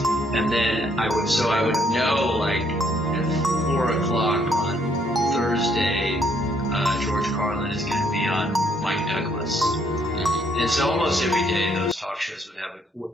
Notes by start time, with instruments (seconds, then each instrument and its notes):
0.04 ambient pad G#2 D#3 A#3 G#4, synth bell C6
1.11 synth bell A#5
1.74 ambient pad D#2 D#3 F#3 F4, synth bell A#5
2.81 synth bell C6
3.45 ambient pad F#2 C#3 A#3, synth bell C#6
4.52 synth bell A#5
5.15 ambient pad C#2 G#3 F4, synth bell G#5
6.22 synth bell A#5
6.85 ambient pad G#2 D#3 A#3 G#4, synth bell C6
7.91 synth bell A#5
8.55 ambient pad D#2 D#3 F4 F#4, synth bell A#5
9.61 synth bell C6
10.26 ambient pad F#2 F#3 A#4, synth bell C#6
11.32 synth bell A#5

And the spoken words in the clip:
And then I would, so I would know like at four o'clock on Thursday, uh, George Carlin is going to be on Mike Douglas. And so almost every day those talk shows would have a,